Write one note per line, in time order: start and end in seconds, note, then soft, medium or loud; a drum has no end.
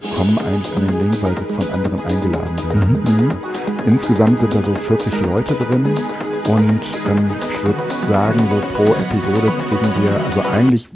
0.00 7.62 D#4 medium
0.00 0.22 G#4 loud
0.00 7.62 G#4 medium
0.00 10.69 B4 medium
0.00 riser medium
0.04 0.12 G#1 medium
0.04 0.12 G#3 loud
0.04 shaker soft
0.16 0.25 G#1 loud
0.16 0.28 B3 medium
0.16 open hi-hat loud
0.16 shaker medium
0.28 0.36 G#1 medium
0.28 shaker soft
0.40 0.45 D#4 medium
0.40 0.70 G#4 medium
0.40 kick loud
0.40 shaker soft
0.52 0.61 G#1 medium
0.52 0.61 G#4 medium
0.52 shaker soft
0.64 0.73 G#1 medium
0.64 0.69 D#4 medium
0.64 open hi-hat loud
0.64 shaker medium
0.77 0.85 G#2 medium
0.77 0.85 G#3 medium
0.77 shaker soft
0.88 1.00 B3 medium
0.88 1.11 G#4 medium
0.88 kick loud
0.88 shaker soft
1.01 1.09 G#1 medium
1.01 shaker soft
1.13 1.21 G#1 loud
1.13 1.18 D#4 medium
1.13 open hi-hat loud
1.13 shaker medium
1.25 1.33 A#1 medium
1.25 1.33 G#4 medium
1.25 1.47 A#4 medium
1.25 shaker soft
1.37 1.42 D#4 medium
1.37 kick loud
1.37 shaker soft
1.49 1.57 G#1 medium
1.49 1.57 G#3 loud
1.49 shaker soft
1.61 1.70 G#1 medium
1.61 1.73 B3 medium
1.61 1.83 B4 medium
1.61 open hi-hat loud
1.61 shaker medium
1.73 1.82 G#1 medium
1.73 shaker soft
1.85 1.90 D#4 medium
1.85 kick loud
1.85 shaker soft
1.98 2.06 G#1 medium
1.98 2.20 G#4 medium
1.98 2.06 G#4 medium
1.98 shaker soft
2.09 2.18 G#1 loud
2.09 2.15 D#4 medium
2.09 open hi-hat loud
2.09 shaker medium
2.22 2.30 G#1 medium
2.22 2.30 G#3 loud
2.22 shaker soft
2.34 2.45 B3 medium
2.34 2.56 G#4 medium
2.34 kick loud
2.34 shaker soft
2.46 2.54 G#1 medium
2.46 shaker soft
2.58 2.66 G#1 loud
2.58 2.63 D#4 medium
2.58 open hi-hat loud
2.58 shaker medium
2.70 2.78 G#2 medium
2.70 2.78 G#4 medium
2.70 2.92 A#4 medium
2.70 shaker soft
2.82 2.87 D#4 medium
2.82 kick loud
2.82 shaker soft
2.94 3.03 G#1 medium
2.94 3.02 G#3 loud
2.94 shaker soft
3.06 3.15 G#1 medium
3.06 3.18 B3 medium
3.06 3.29 G#4 medium
3.06 open hi-hat loud
3.06 shaker medium
3.19 3.27 A#1 medium
3.19 shaker soft
3.30 3.35 D#4 medium
3.30 kick loud
3.30 shaker soft
3.43 3.51 G#1 medium
3.43 3.65 F#4 medium
3.43 3.51 G#4 medium
3.43 shaker soft
3.54 3.63 G#1 loud
3.54 3.60 D#4 medium
3.54 open hi-hat loud
3.54 shaker medium
3.67 3.75 G#1 medium
3.67 3.75 G#3 medium
3.67 shaker soft
3.79 3.91 B3 medium
3.79 4.09 G#4 loud
3.79 kick loud
3.79 shaker soft
3.91 3.99 G#1 medium
3.91 shaker soft
4.03 4.12 G#1 loud
4.03 4.08 D#4 medium
4.03 open hi-hat loud
4.03 shaker medium
4.15 4.24 G#1 medium
4.15 4.23 G#4 medium
4.15 shaker soft
4.27 4.32 D#4 medium
4.27 4.57 G#4 loud
4.27 kick loud
4.27 shaker soft
4.39 4.48 G#1 medium
4.39 4.48 G#3 loud
4.39 shaker soft
4.51 4.60 G#1 loud
4.51 4.63 B3 medium
4.51 open hi-hat loud
4.51 shaker medium
4.64 4.72 G#2 medium
4.64 shaker soft
4.75 4.81 D#4 medium
4.75 4.98 G#4 loud
4.75 kick loud
4.75 shaker soft
4.88 4.96 G#1 medium
4.88 4.96 G#4 medium
4.88 shaker soft
5.00 5.08 G#1 loud
5.00 5.05 D#4 medium
5.00 open hi-hat loud
5.00 shaker medium
5.12 5.20 A#1 medium
5.12 5.20 G#3 loud
5.12 5.34 A#4 loud
5.12 shaker soft
5.24 5.36 B3 medium
5.24 kick loud
5.24 shaker soft
5.36 5.45 G#1 medium
5.36 shaker soft
5.48 5.57 G#1 loud
5.48 5.53 D#4 medium
5.48 5.70 B4 medium
5.48 open hi-hat loud
5.48 shaker medium
5.60 5.69 G#1 medium
5.60 5.69 G#4 medium
5.60 shaker soft
5.72 5.77 D#4 medium
5.72 kick loud
5.72 shaker soft
5.85 5.93 G#1 medium
5.85 5.93 G#3 loud
5.85 6.07 G#4 loud
5.85 shaker soft
5.96 6.05 G#1 loud
5.96 6.08 B3 medium
5.96 open hi-hat loud
5.96 shaker medium
6.09 6.17 G#1 medium
6.09 shaker soft
6.21 6.26 D#4 medium
6.21 6.43 G#4 loud
6.21 kick loud
6.21 shaker soft
6.33 6.41 G#1 medium
6.33 6.41 G#4 medium
6.33 shaker soft
6.45 6.54 G#1 medium
6.45 6.50 D#4 medium
6.45 open hi-hat loud
6.45 shaker medium
6.57 6.66 G#2 medium
6.57 6.65 G#3 loud
6.57 6.80 A#4 medium
6.57 shaker soft
6.69 6.81 B3 medium
6.69 kick loud
6.69 shaker soft
6.82 6.90 G#1 medium
6.82 shaker soft
6.93 7.02 G#1 loud
6.93 7.05 D#4 medium
6.93 7.16 G#4 medium
6.93 open hi-hat loud
6.93 shaker medium
7.06 7.14 G#2 medium
7.06 7.14 G#3 medium
7.06 shaker soft
7.17 kick loud
7.17 shaker soft
7.30 7.38 G#1 medium
7.30 7.52 D#4 loud
7.30 7.35 G#4 loud
7.30 shaker soft
7.42 7.50 G#1 loud
7.42 7.53 B3 medium
7.42 open hi-hat loud
7.42 shaker medium
7.54 7.62 G#1 medium
7.54 shaker soft
7.66 10.69 B3 medium
7.66 7.71 C#4 medium
7.66 7.96 F#4 medium
7.66 10.69 C#5 medium
7.66 10.69 D#5 medium
7.66 10.69 F#5 medium
7.66 kick loud
7.66 mid tom medium
7.66 shaker soft
7.78 7.86 B1 medium
7.78 7.89 B4 medium
7.78 shaker soft
7.90 7.99 B1 loud
7.90 7.95 C#4 medium
7.90 open hi-hat loud
7.90 shaker medium
8.02 8.11 B1 medium
8.02 8.11 F#3 medium
8.02 shaker soft
8.14 8.26 B3 medium
8.14 8.44 F#4 medium
8.14 kick loud
8.14 shaker soft
8.27 8.35 B1 medium
8.27 mid tom medium
8.27 shaker soft
8.38 8.47 B1 loud
8.38 8.44 C#4 medium
8.38 open hi-hat loud
8.38 shaker medium
8.51 8.59 F#1 medium
8.51 8.61 B4 medium
8.51 shaker soft
8.63 8.68 C#4 medium
8.63 8.93 F#4 loud
8.63 kick loud
8.63 shaker soft
8.75 8.83 B1 medium
8.75 8.86 B4 loud
8.75 shaker soft
8.87 8.95 B1 loud
8.87 8.92 C#4 medium
8.87 open hi-hat loud
8.87 mid tom medium
8.87 shaker medium
8.99 9.07 C#2 medium
8.99 9.07 F#3 loud
8.99 shaker soft
9.11 9.23 B3 medium
9.11 9.41 F#4 medium
9.11 kick loud
9.11 shaker soft
9.23 9.32 B1 medium
9.23 shaker soft
9.35 9.44 B1 loud
9.35 9.40 C#4 medium
9.35 open hi-hat loud
9.35 shaker medium
9.48 9.56 B1 medium
9.48 9.58 B4 medium
9.48 mid tom loud
9.48 shaker soft
9.59 9.65 C#4 medium
9.59 9.89 F#4 loud
9.59 kick loud
9.59 shaker soft
9.72 9.80 B1 medium
9.72 9.83 B4 loud
9.72 shaker soft
9.84 9.92 B1 loud
9.84 9.89 C#4 medium
9.84 open hi-hat loud
9.84 shaker medium
9.96 10.04 B1 medium
9.96 10.04 F#3 loud
9.96 shaker soft
10.08 10.20 B3 medium
10.08 10.38 F#4 medium
10.08 kick loud
10.08 mid tom medium
10.08 shaker soft
10.20 10.28 B1 medium
10.20 shaker soft
10.32 10.41 B1 loud
10.32 10.37 C#4 medium
10.32 open hi-hat loud
10.32 shaker medium
10.44 10.53 F#1 medium
10.44 10.54 B4 loud
10.44 shaker soft
10.56 10.61 C#4 medium
10.56 10.69 F#4 loud
10.56 kick loud
10.56 shaker soft